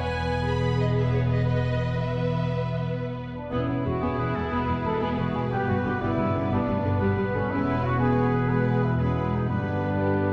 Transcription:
Already playing: E1 E2 B4
0.00 B3 B4 G#5
0.47 B3 G#4 B4 B5
0.80 D#5
0.98 B3 B4 E5
1.14 C#5
1.32 D#5
1.47 B4 D#5
1.99 B3 B4 E5
3.35 D4
3.51 E1 E2 B2 B3 C#4 E4 G#4 B4
3.68 E1 E2 B3
3.84 E1 E2 G#3 F#4
4.01 E1 E2 B3 G#4 C#5
4.18 E1 E2 B3 B4
4.35 E1 E2 G#3 A4
4.51 E1 E2 G#3 B3 G#4 B4
4.68 E1 E2 B3
4.84 E1 E2 G#3 A4
5.00 E1 E2 G#3 B3 G#4
5.17 E1 E2 B3 F#4
5.34 E1 E2 G#3 G#4
5.51 G1 G2 G3 B3 G4 B4
5.68 G1 G2 G3 F#4
5.84 G1 G2 D3 G4
5.99 G1 G2 C#3 G3 B3 E4 D5
6.18 G1 G2 G3 D4
6.35 G1 G2 D3 C#4
6.50 G1 G2 G3 B3 D4 D5
6.67 G1 G2 G3 A3
6.84 G1 G2 D3 B3
7.00 G1 G2 G3 B3 B4
7.17 G1 G2 G3
7.34 G1 G2 D3 C#4
7.48 E1 E2 B2 G#3 B3 C#4 E4 B4
7.83 F#4
7.99 G#3 B3 G#4 B4
8.16 C#5
8.34 B4
8.48 G#3 B3 B4
8.67 G#4
8.84 E4
8.97 E1 E2 G#3 B3 C#4 E4 G#4 B4
9.34 D#4
9.49 G1 G2 D3 G3 B3 D4 B4
10.00 G4

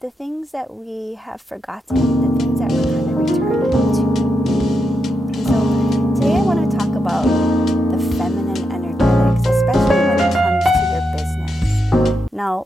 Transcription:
1.90 F2
1.94 C3 D#3, kick, open hi-hat
2.01 A#3
2.40 closed hi-hat
2.69 D#3 F3 C4, open hi-hat
2.84 kick, open hi-hat
3.06 C4
3.16 D#4
3.28 F4, closed hi-hat
3.41 G#4
3.50 A#4
3.62 C5
3.72 F2 C#3 G#3 A#3, kick, open hi-hat
4.16 closed hi-hat
4.45 C#3 F3 G#3, open hi-hat
4.60 kick, open hi-hat
5.04 closed hi-hat
5.34 open hi-hat
5.45 F2 C#3 G#3, kick, open hi-hat
5.50 A#3
5.92 closed hi-hat
6.19 C#3 F3 G#3, open hi-hat
6.36 kick, open hi-hat
6.80 closed hi-hat
7.09 open hi-hat
7.22 F2 F3 A#3, kick, open hi-hat
7.27 D#4
7.67 closed hi-hat
8.11 kick, open hi-hat
8.55 closed hi-hat
9.00 A#1 F3 G#3 C4 C#4, kick, open hi-hat
9.44 C5, closed hi-hat
9.74 A1 F3 G#3 C4 C#4, open hi-hat
9.87 F2 C#5, kick, open hi-hat
10.17 F5, snare
10.31 F5, closed hi-hat
10.61 open hi-hat
10.66 F#5
10.75 D#2, kick, open hi-hat
11.18 closed hi-hat
11.48 open hi-hat
11.62 G#1, kick, open hi-hat
11.92 D#3 F#3 A#3 C4
12.06 closed hi-hat

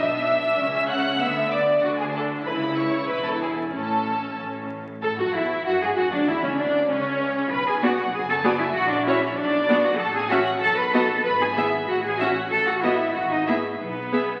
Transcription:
Already playing: B1 B2 D4 E5 E6
0.59 C#2 C#3 C#4
0.89 F#5 F#6
1.20 D2 D3 B3 E5 E6
1.51 D5 D6
1.81 D2 D3 D4 F#4 F#5
1.97 G#4 G#5
2.13 A4 A5
2.45 C#2 C#3 E4 B4 B5
2.77 C#5 C#6
3.09 E1 E2 B4 B5
3.25 A4 A5
3.41 G#4 G#5
3.74 A1 A2 C#4 A4 A5
4.38 A1 A2
5.02 A2 A4 A5
5.19 F#2 F#4 F#5
5.34 E2 E4 E5
5.66 F#2 F#4 F#5
5.81 G#2 G#4 G#5
5.97 F#2 F#4 F#5
6.11 D2 D4 D5
6.27 E2 E4 E5
6.43 C#2 C#4 C#5
6.57 D2 D4 D5
6.89 C#2 C#4 C#5
7.51 B1 B4 B5
7.67 G#4 G#5
7.83 B3 F#4 D5 F#5
8.13 F#1 G#4 G#5
8.30 A4 A5
8.44 B3 F#4 G#4 D5 G#5
8.59 E4 E5
8.73 A#1 F#4 F#5
8.89 D4 D5
9.06 C#4 E4 F#4 C#5 E5
9.22 C#4 C#5
9.37 B1 D4 D5
9.69 B3 F#4 D5
9.84 F#4 F#5
9.99 A1 A4 A5
10.15 G#4 G#5
10.29 C#4 F#4 E5 F#5
10.59 B1 A4 A5
10.78 B4 B5
10.94 B3 F#4 A4 D#5 A5
11.24 G#1 B4 B5
11.40 G#4 G#5
11.57 B3 E4 G#4 E5
11.88 A1 F#4 F#5
12.04 G#4 G#5
12.19 C#4 F#4 E5 F#5
12.52 A1 A4 A5
12.66 F#4 F#5
12.82 B3 E4 F#4 D#5 E5
13.15 G#1 F#4 F#5
13.31 D#4 D#5
13.46 B3 E4 G#4 E5
13.79 B1 B3 B4
14.12 B3 G#4 E5

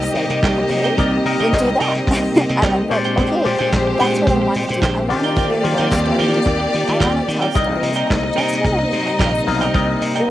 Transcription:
Already playing: C3 G3 A#3 C4 D#4 G4 D#5
0.03 muted clean electric guitar stroke
0.15 C3, open hi-hat
0.29 C3, muted clean electric guitar stroke, closed hi-hat
0.42 C2 D#4 A#4 D5 G5, kick, snare, clap, closed hi-hat
0.58 muted clean electric guitar stroke
0.70 C3, muted clean electric guitar stroke, open hi-hat
0.84 D#4 A#4 D5 G5, closed hi-hat
0.97 C2 C3 G3 D#4 A#4 D5 G5, kick, closed hi-hat
1.12 muted clean electric guitar stroke
1.25 C3 G3 D#4 A#4 D#5, muted clean electric guitar stroke, open hi-hat
1.39 C3 D#4 A#4 D5 G5, closed hi-hat
1.53 C2, kick, snare, clap, closed hi-hat
1.68 muted clean electric guitar stroke
1.80 C3 D#4 A#4 D5 G5, open hi-hat
1.95 muted clean electric guitar stroke, snare, closed hi-hat
2.07 C2, muted clean electric guitar stroke, kick, closed hi-hat
2.22 muted clean electric guitar stroke
2.35 C3, open hi-hat
2.49 C3, muted clean electric guitar stroke, closed hi-hat
2.62 C2 D#4 A#4 D5 G5, kick, snare, clap, closed hi-hat
2.78 muted clean electric guitar stroke
2.89 A#2 F3 G#3 G4 C5 C#5, muted clean electric guitar stroke, open hi-hat
2.97 D5
3.04 D4 G#4 C5 G5, closed hi-hat
3.17 D4 G#4 C5 G5, kick, closed hi-hat
3.33 muted clean electric guitar stroke
3.44 A#2 F3 G#3 G4 C5 D5, muted clean electric guitar stroke, open hi-hat
3.58 A#2 D4 G#4 C5 G5, closed hi-hat
3.72 A#1, kick, snare, clap, closed hi-hat
3.87 muted clean electric guitar stroke
4.00 A#2 D4 G#4 C5 G5, open hi-hat
4.14 muted clean electric guitar stroke, snare, closed hi-hat
4.27 A#1, muted clean electric guitar stroke, kick, closed hi-hat
4.42 muted clean electric guitar stroke
4.54 A#2, open hi-hat
4.69 A#2, muted clean electric guitar stroke, closed hi-hat
4.81 A#1 D4 G#4 C5 G5, kick, snare, clap, closed hi-hat
4.97 muted clean electric guitar stroke
5.08 D#3 A#3 F4 F#4 G4 D5, muted clean electric guitar stroke, open hi-hat
5.16 G4
5.23 F4 A#4 D5 G5, closed hi-hat
5.36 F4 A#4 D5 G5, kick, closed hi-hat
5.52 muted clean electric guitar stroke
5.63 D#3 A#3 F4 G4 C5, muted clean electric guitar stroke, open hi-hat
5.77 D#3 F4 A#4 D5 G5, closed hi-hat
5.91 D#2, kick, snare, clap, closed hi-hat
6.06 muted clean electric guitar stroke
6.19 D#3 F4 A#4 D5 G5, open hi-hat
6.34 muted clean electric guitar stroke, snare, closed hi-hat
6.46 D#2, muted clean electric guitar stroke, kick, closed hi-hat
6.60 muted clean electric guitar stroke
6.73 D#3, open hi-hat
6.88 D#3, muted clean electric guitar stroke, closed hi-hat
7.00 D#2 F4 A#4 D5 G5, kick, snare, clap, closed hi-hat
7.14 muted clean electric guitar stroke
7.28 D#3, muted clean electric guitar stroke, open hi-hat
7.42 F4 A#4 D5 G5, closed hi-hat
7.54 C2 C3 G3 A#3 C4 D#4 A#4 D5 D#5 G5, kick, closed hi-hat
7.69 muted clean electric guitar stroke
7.82 C3, muted clean electric guitar stroke, open hi-hat
7.96 D#4 A#4 D5 G5, closed hi-hat
8.10 C2, kick, snare, clap, closed hi-hat
8.23 muted clean electric guitar stroke
8.36 C3 D#4 A#4 D5 G5, open hi-hat
8.51 muted clean electric guitar stroke, snare, closed hi-hat
8.64 C2, muted clean electric guitar stroke, kick, closed hi-hat
8.79 muted clean electric guitar stroke
8.92 C3, open hi-hat
9.06 muted clean electric guitar stroke, closed hi-hat
9.19 A#1 D#4 A#4 D5 G5, kick, snare, clap, closed hi-hat
9.34 muted clean electric guitar stroke
9.46 B1 C3 C4 D#4 A#4 F5, muted clean electric guitar stroke, open hi-hat
9.61 D#4 A#4 D5 G5, closed hi-hat
9.73 C2 C3 C4 D#4 A#4 D5 D#5 G5, kick, closed hi-hat
9.88 muted clean electric guitar stroke
10.01 C3, muted clean electric guitar stroke, open hi-hat
10.15 D#4 A#4 D5 G5, closed hi-hat

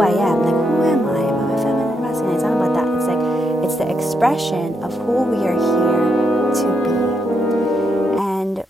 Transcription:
Already playing: G#3 E4
0.18 E3 A#3 F#4
0.60 G#3 B3
1.05 C#3 A3 C#4 E4
1.49 A3
1.95 D#3 B3 D#4
2.41 B3
2.91 D#3
3.35 B3
3.80 D#3 G3
4.26 G3
4.70 G#2 B3
5.11 E4
5.54 E4 F#4
5.99 D#4
6.40 C#4 G#4
6.84 B3
7.25 G2 A#3 D#4 A#4
7.66 G3
8.09 A#3 G4

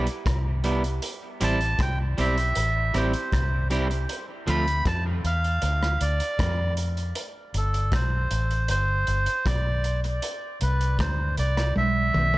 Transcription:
0.07 closed hi-hat
0.26 C2, kick, cross-stick, closed hi-hat
0.64 G3 B3 E4 G4, closed hi-hat
0.84 closed hi-hat
1.02 closed hi-hat
1.41 A1 G3 C4 E4 G4 A5, closed hi-hat
1.61 closed hi-hat
1.79 C2 G5, kick, cross-stick, closed hi-hat
2.18 B1 G3 C4 E4 G4 E5, closed hi-hat
2.38 closed hi-hat
2.55 A1, closed hi-hat
2.94 A1 G3 C4 E4 G4 C5, cross-stick, closed hi-hat
3.13 closed hi-hat
3.33 C2, kick, cross-stick, closed hi-hat
3.70 G3 C4 E4 G4, closed hi-hat
3.90 muted clean electric guitar stroke, closed hi-hat
4.09 closed hi-hat
4.47 D2 F3 A3 C4 F4 B5, closed hi-hat
4.68 closed hi-hat
4.86 F2 A5, kick, cross-stick, closed hi-hat
5.24 E2 F5, closed hi-hat
5.44 closed hi-hat
5.62 D2, closed hi-hat
5.83 cross-stick
6.01 D2 D5, closed hi-hat
6.20 closed hi-hat
6.39 F2, kick, cross-stick, closed hi-hat
6.77 closed hi-hat
6.97 closed hi-hat
7.15 closed hi-hat
7.54 G1 A4, closed hi-hat
7.74 closed hi-hat
7.92 B1 C5, kick, cross-stick, closed hi-hat
8.31 A1, closed hi-hat
8.51 closed hi-hat
8.68 G1 C5, closed hi-hat
9.07 G1, closed hi-hat
9.26 closed hi-hat
9.46 B1 D5, kick, cross-stick, closed hi-hat
9.84 closed hi-hat
10.04 closed hi-hat
10.22 closed hi-hat
10.61 C2 B4, closed hi-hat
10.81 closed hi-hat
10.99 D2 C5, kick, cross-stick, closed hi-hat
11.37 C2 D5, closed hi-hat
11.57 cross-stick, closed hi-hat
11.76 B1 E5, high tom
12.14 B1, mid tom
12.34 mid tom

